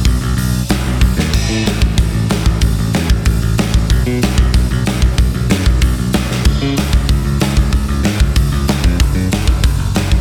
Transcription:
0.05 picked electric bass B1, kick, open hi-hat
0.21 picked electric bass B1
0.37 picked electric bass B1, open hi-hat
0.69 picked electric bass B1, snare, open hi-hat
0.85 picked electric bass B1
1.01 picked electric bass B1, kick, open hi-hat
1.17 picked electric bass D#2, snare
1.34 picked electric bass A1, kick, crash
1.49 picked electric bass A2
1.65 picked electric bass A1, snare, open hi-hat
1.81 picked electric bass A1, kick
1.98 picked electric bass A1, kick, open hi-hat
2.13 picked electric bass A1
2.30 picked electric bass A1, snare, open hi-hat
2.46 picked electric bass A1, kick
2.61 picked electric bass A1, kick, open hi-hat
2.79 picked electric bass A1
2.93 picked electric bass E2, snare, open hi-hat
3.09 picked electric bass A1, kick
3.25 picked electric bass A1, kick, open hi-hat
3.42 picked electric bass A1
3.58 picked electric bass A1, snare, open hi-hat
3.74 picked electric bass A1, kick
3.90 picked electric bass B1, kick, open hi-hat
4.06 picked electric bass B2
4.22 picked electric bass B1, snare, open hi-hat
4.38 picked electric bass B1, kick
4.54 picked electric bass B1, kick, open hi-hat
4.71 picked electric bass B1
4.86 picked electric bass B1, snare, open hi-hat
5.02 picked electric bass B1, kick
5.18 picked electric bass B1, kick, open hi-hat
5.34 picked electric bass B1
5.50 picked electric bass F#2, snare, open hi-hat
5.66 picked electric bass B1, kick
5.81 picked electric bass B1, kick, open hi-hat
5.98 picked electric bass B1
6.13 picked electric bass B1, snare, open hi-hat
6.30 picked electric bass B1, snare
6.45 picked electric bass C#2, kick, crash
6.62 picked electric bass C#3
6.77 picked electric bass C#2, snare, open hi-hat
6.93 picked electric bass C#2, kick
7.09 picked electric bass C#2, kick, open hi-hat
7.25 picked electric bass C#2
7.40 picked electric bass C#2, snare, open hi-hat
7.57 picked electric bass C#2, kick
7.72 picked electric bass C#2, kick, open hi-hat
7.88 picked electric bass C#2
8.03 picked electric bass G#2, snare, open hi-hat
8.20 picked electric bass C#2, kick
8.36 picked electric bass C#2, kick, open hi-hat
8.52 picked electric bass C#2
8.68 picked electric bass C#2, snare, open hi-hat
8.83 picked electric bass F2, kick
9.00 picked electric bass F#1, kick, open hi-hat
9.15 picked electric bass F#2
9.32 picked electric bass F#1, snare, open hi-hat
9.47 picked electric bass F#1, kick
9.64 picked electric bass F#1, kick, open hi-hat
9.79 picked electric bass F#1
9.95 picked electric bass F#1, snare, open hi-hat
10.11 picked electric bass F#1, kick

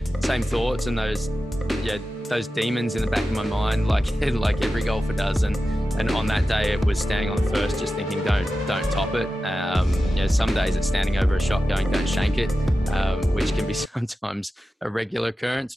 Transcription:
Already playing: synth drone D3 A3 A4 D5
0.06 detuned saw bass F1, closed hi-hat
0.15 cross-stick
0.24 snare
0.42 cross-stick, closed hi-hat
0.52 snare
0.60 detuned saw bass D1
0.79 cross-stick, closed hi-hat
1.15 cross-stick, closed hi-hat
1.52 detuned saw bass F1, closed hi-hat
1.61 cross-stick
1.70 snare
1.89 cross-stick, closed hi-hat
2.25 closed hi-hat
2.62 cross-stick, closed hi-hat
2.98 detuned saw bass F1, closed hi-hat
3.07 cross-stick
3.17 snare
3.35 cross-stick, closed hi-hat
3.44 snare
3.53 detuned saw bass A1
3.72 cross-stick, closed hi-hat
3.90 detuned saw bass D1, kick, riser
4.08 cross-stick, closed hi-hat
4.45 detuned saw bass F1, kick, closed hi-hat
4.54 cross-stick
4.63 snare
4.81 detuned saw bass D1, cross-stick, closed hi-hat
5.18 closed hi-hat
5.36 kick
5.54 cross-stick, closed hi-hat
5.91 detuned saw bass F1, closed hi-hat
6.00 cross-stick
6.09 snare
6.28 cross-stick, closed hi-hat
6.37 kick, snare
6.46 detuned saw bass D1
6.64 cross-stick, closed hi-hat
6.82 kick
7.01 cross-stick, closed hi-hat
7.37 detuned saw bass F1, kick, closed hi-hat
7.47 cross-stick
7.56 snare
7.74 cross-stick, closed hi-hat
8.11 closed hi-hat
8.29 kick
8.47 cross-stick, closed hi-hat
8.84 detuned saw bass F1, closed hi-hat
8.93 cross-stick
9.75 detuned saw bass D1, kick, crash, impact
9.93 cross-stick, closed hi-hat
10.30 detuned saw bass F1, kick, closed hi-hat
10.39 cross-stick
10.48 snare
10.66 detuned saw bass D1, cross-stick, closed hi-hat
11.03 closed hi-hat
11.22 kick
11.40 cross-stick, closed hi-hat
11.76 detuned saw bass F1, closed hi-hat
11.86 cross-stick
11.95 snare
12.13 cross-stick, closed hi-hat
12.22 kick, snare
12.31 detuned saw bass D1
12.50 cross-stick, closed hi-hat
12.68 kick
12.86 cross-stick, closed hi-hat
12.91 cross-stick
12.95 cross-stick
13.00 cross-stick
13.23 detuned saw bass F1, kick, closed hi-hat
13.41 snare
13.59 cross-stick, closed hi-hat

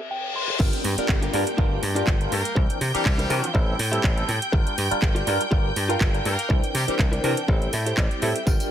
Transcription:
Already playing: reverse cymbal
0.11 clean electric guitar G5
0.35 clean electric guitar C6, muted clean electric guitar stroke
0.48 muted clean electric guitar stroke
0.59 slap bass G1, tine electric piano G3 D4 F4 A#4, violin section G5 G6, muted clean electric guitar stroke, kick, crash, downlifter
0.73 muted clean electric guitar stroke, closed hi-hat
0.84 slap bass G2, open hi-hat
0.97 tine electric piano G3 D4 F4 A#4, muted slap bass stroke, closed hi-hat
1.09 slap bass G1, kick, clap
1.22 clean electric guitar D4 F4 G4 A#4, closed hi-hat
1.33 slap bass G2, tine electric piano G3 D4 F4 A#4, open hi-hat
1.47 closed hi-hat
1.57 slap bass G1, tine electric piano G3 D4 F4 A#4, clean electric guitar D4 F4 G4 A#4, kick
1.82 slap bass G2, open hi-hat
1.95 tine electric piano G3 D4 F4 A#4, clean electric guitar D4 F4 G4 A#4, closed hi-hat
2.07 slap bass G1, kick, clap
2.21 tine electric piano G3 D4 F4 A#4, closed hi-hat
2.31 slap bass G2, horn section A#3 A#4, muted clean electric guitar stroke, open hi-hat
2.45 closed hi-hat
2.55 slap bass C2, tine electric piano E3 C4 D4 A#4, muted clean electric guitar stroke, kick
2.69 muted clean electric guitar stroke, closed hi-hat
2.81 slap bass C3, open hi-hat
2.94 tine electric piano E3 C4 D4 A#4, horn section G3 G4, muted slap bass stroke, closed hi-hat
3.05 slap bass C2, kick, clap
3.18 clean electric guitar D4 E4 A#4 C5, closed hi-hat
3.30 slap bass C3, tine electric piano E3 C4 D4 A#4, open hi-hat
3.44 closed hi-hat
3.54 slap bass A1, tine electric piano G3 C4 E4 A4, clean electric guitar E4 G4 A4 C5, kick
3.79 slap bass A2, open hi-hat
3.92 tine electric piano G3 C4 E4 A4, clean electric guitar E4 G4 A4 C5, closed hi-hat
4.04 slap bass A1, kick, clap
4.16 tine electric piano G3 C4 E4 A4, closed hi-hat
4.28 slap bass A2, muted clean electric guitar stroke, open hi-hat
4.42 closed hi-hat
4.52 slap bass G1, tine electric piano G3 D4 F4 A#4, muted clean electric guitar stroke, kick
4.66 muted clean electric guitar stroke, closed hi-hat
4.78 slap bass G2, open hi-hat
4.91 tine electric piano G3 D4 F4 A#4, muted slap bass stroke, closed hi-hat
5.02 slap bass G1, kick, clap
5.15 clean electric guitar F4 G4 A#4 D5, closed hi-hat
5.26 slap bass G2, tine electric piano G3 D4 F4 A#4, open hi-hat
5.41 closed hi-hat
5.51 slap bass G1, tine electric piano G3 D4 F4 A#4, clean electric guitar F4 G4 A#4 D5, kick
5.76 slap bass G2, open hi-hat
5.89 tine electric piano G3 D4 F4 A#4, clean electric guitar F4 G4 A#4 F5, closed hi-hat
6.01 slap bass G1, kick, clap
6.14 tine electric piano G3 D4 F4 A#4, closed hi-hat
6.24 slap bass G2, horn section A#3 A#4, muted clean electric guitar stroke, open hi-hat
6.39 closed hi-hat
6.49 slap bass C2, tine electric piano E3 C4 D4 A#4, muted clean electric guitar stroke, kick
6.62 muted clean electric guitar stroke, closed hi-hat
6.75 slap bass C3, horn section G3 G4, open hi-hat
6.88 tine electric piano E3 C4 D4 A#4, horn section G3 G4, muted slap bass stroke, closed hi-hat
6.99 slap bass C2, kick, clap
7.12 clean electric guitar E4 A#4 C5 D5, closed hi-hat
7.24 slap bass C3, tine electric piano E3 C4 D4 A#4, clean electric guitar A5, open hi-hat
7.37 closed hi-hat
7.48 slap bass A1, tine electric piano G3 C4 E4 A4, clean electric guitar E4 G4 A4 C5 G5, kick
7.62 closed hi-hat
7.73 slap bass A2, clean electric guitar E5, open hi-hat
7.86 clean electric guitar E4 G4 A4 C5, closed hi-hat
7.97 slap bass A1, tine electric piano G3 C4 E4 D5, kick, clap
8.11 closed hi-hat
8.21 slap bass A2, tine electric piano G3 C4 E4 A4, clean electric guitar E5, muted clean electric guitar stroke, open hi-hat
8.36 closed hi-hat
8.46 slap bass G1, tine electric piano G3 D4 F4 A#4, violin section G5 G6, muted clean electric guitar stroke, kick, tambourine
8.59 muted clean electric guitar stroke, closed hi-hat, tambourine

